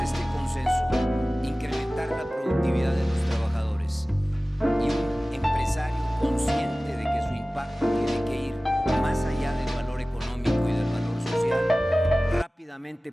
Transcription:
Already playing: E1 G#3 B3 C4 D4 G#5 A#5
0.14 snare, hi-hat pedal
0.66 F#5
0.90 A1 G3 B3 C4 E4, brush sweep, snare
1.71 G4, snare, hi-hat pedal
1.91 A4
2.11 B4
2.24 muted upright bass stroke
2.31 C5
2.46 F#3 A#3
2.50 D2 C4, brush sweep
2.57 F3
3.31 snare, hi-hat pedal
4.09 G1, brush sweep
4.60 A3 A#3 D4
4.65 F4
4.89 snare, hi-hat pedal
5.16 A1
5.41 F1 A5
5.67 A#1, brush sweep
6.20 A#3 C4 D4
6.46 D2 F5, snare, hi-hat pedal
7.05 F5
7.25 G1, brush sweep
7.81 A3 A#3 D4 F4
8.07 snare, hi-hat pedal
8.65 G5
8.86 F1 G3 A3 C4 D#4, brush sweep, snare
8.92 A5
9.67 snare, hi-hat pedal
10.20 snare
10.45 A#1 F3 A3 C4 D4, brush sweep, snare
11.26 snare, hi-hat pedal
11.32 A#4
11.51 C5
11.70 D5
11.80 F2
11.92 D#5
12.05 F1, brush sweep
12.11 D5
12.32 F4

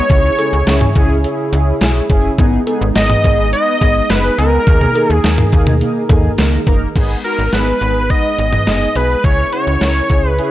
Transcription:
Already playing: C#5
0.10 C#2 C#3 C#4 E4 G#4, kick, closed hi-hat
0.39 C#4 E4 G#4, closed hi-hat, cowbell
0.53 C#2
0.67 C#2 C#4 E4 G#4, snare, closed hi-hat
0.81 mid tom
0.95 C#2 C#4 E4 G#4, kick, closed hi-hat
1.24 C#4 E4 G#4, closed hi-hat
1.53 C#2 C#4 E4 G#4, closed hi-hat
1.81 B1 C#4 E4 G#4, snare, closed hi-hat
2.10 F#1 C#4 E4 G#4, kick, closed hi-hat
2.38 G#1 G#3 B3 D#4 G#4, kick, closed hi-hat
2.67 B3 D#4 G#4, closed hi-hat, cowbell
2.81 G#1
2.95 G#1 B3 D#4 G#4 D#5, snare, closed hi-hat
3.10 mid tom
3.24 G#1 B3 D#4 G#4, kick, closed hi-hat
3.53 B3 D#4 B4 D#5, closed hi-hat
3.81 G#1 B3 D#4 G#4, kick, closed hi-hat
4.10 F#1 B3 D#4 G#4 B4, snare, closed hi-hat
4.38 C#2 B3 D#4 G#4 A#4, closed hi-hat
4.67 D#2 D#3 A#3 D#4 G#4 A#4, kick, closed hi-hat
4.81 mid tom
4.95 A#3 D#4 G#4, closed hi-hat, cowbell
5.10 D#2
5.14 G#4
5.24 D#2 A#3 D#4 G#4, snare, closed hi-hat
5.38 mid tom
5.52 D#2 A#3 D#4 G#4, kick, closed hi-hat
5.67 mid tom
5.81 A#3 D#4 G#4, closed hi-hat
6.09 D#2 A#3 D#4 G#4, kick, closed hi-hat, mid tom, cowbell
6.38 C#2 A#3 D#4 A#4, snare, closed hi-hat
6.67 F#1 A#3 D#4 A#4, kick, closed hi-hat
6.96 G#1 G#3 B3 D#4 G#4, kick, closed hi-hat, crash
7.24 B3 D#4 F#4 A#4, closed hi-hat
7.39 G#1
7.53 G#1 B3 D#4 G#4 B4, snare, closed hi-hat
7.81 G#1 B3 D#4 G#4, closed hi-hat
8.10 B3 D#4 B4 D#5, kick, closed hi-hat
8.38 G#1 B3 D#4 G#4, closed hi-hat
8.53 D#5, mid tom
8.67 F#1 B3 D#4 G#4, snare, closed hi-hat
8.96 B1 B3 D#4 G#4 B4, closed hi-hat
9.24 C#2 C#3 C#4 E4 G#4 C#5, kick, closed hi-hat
9.53 C#4 E4 F#4 C#5, closed hi-hat
9.67 C#2
9.81 C#2 C#4 E4 A#4, snare, closed hi-hat
10.10 C#2 C#4 E4 G#4, kick, closed hi-hat
10.29 B4
10.38 C#4 E4 G#4, closed hi-hat

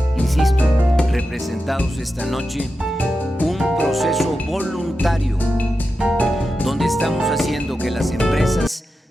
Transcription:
Already playing: C2 E4 A4 C5 E5
0.18 C2, high conga, maracas
0.38 G4 G5, high conga, maracas
0.58 D#3 A#3 D4 D#4 A#4 C5 D#5, high conga, claves, maracas
0.79 F4 F5, high conga, maracas
0.99 high conga, maracas
1.18 F2, high conga, claves, maracas
1.39 G3 A3 D#4, high conga, maracas
1.59 high conga, maracas
1.78 A#1, high conga, claves, maracas
1.99 high conga, maracas
2.19 G3 C4 D4, high conga, maracas
2.39 high conga, claves, maracas
2.59 high conga, maracas
2.79 F2 A4 A5, high conga, maracas
3.00 G4 A#4 D5 G5, high conga, low conga, claves, maracas
3.20 G3 C4 D4, high conga, maracas
3.39 A1, high conga, maracas
3.60 A#4 F5 G5 A#5, high conga, maracas
3.79 G3 C4 D#4 G4 C5 D#5 G5, high conga, claves, maracas
4.00 A4 C5 D#5 A5, high conga, maracas
4.20 high conga, maracas
4.39 D2, high conga, claves, maracas
4.59 F#3 C4 D#4, high conga, maracas
4.80 high conga, maracas
4.99 G1, high conga, claves, maracas
5.20 high conga, maracas
5.39 A3 A#3 F4, high conga, maracas
5.60 high conga, claves, maracas
5.80 high conga, maracas
5.99 E1 A#4 F5 G5 A#5, high conga, maracas
6.19 F#3 G#3 D4 G#4 D5 E5 G#5, high conga, low conga, claves, maracas
6.40 high conga, low conga, maracas
6.59 A1, high conga, maracas
6.80 A#4 A#5, high conga, maracas
6.99 D#3 G3 C4 G4 C5 D#5 G5, high conga, claves, maracas
7.20 A4 C5 D#5 A5, high conga, maracas
7.39 high conga, maracas
7.59 D2, high conga, claves, maracas
7.79 F#3 A3 C4, high conga, maracas
7.99 A1, high conga, maracas
8.19 G1 F#3 A4, low conga, claves, maracas
8.40 F#3 A4, low conga, maracas
8.60 A#2 D3 A#3 G4 A#4, high conga, maracas

